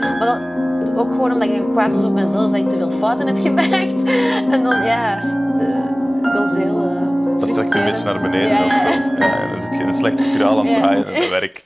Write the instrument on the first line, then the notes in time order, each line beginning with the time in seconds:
grand piano
0.02 F2 G#5 G#6
0.31 D#4
0.56 C4
0.82 A#3
1.08 C4
1.35 A#3
1.61 C4
1.87 G3
2.12 D#4
2.39 C4
2.66 C5
2.92 D#4
3.19 G3
3.44 C4
3.71 C5
3.96 C4
4.21 D#4
4.46 C4
4.71 A#1 G5 G6
4.98 F4
5.23 C#4
5.49 C4
5.75 C#4
5.99 C4
6.24 C#4 F5 F6
6.51 F3
6.75 F4
7.01 C#4
7.26 C5
7.50 F4
7.72 A#1 G5 G6
7.98 D#4
8.22 C#4
8.49 C4
8.71 C#4 G#5 G#6
8.97 C4
9.21 A#1 A#5 A#6
9.47 D#4
9.71 C#4
9.96 C4
10.19 C#4
10.44 C4
10.69 C#4
10.94 G#3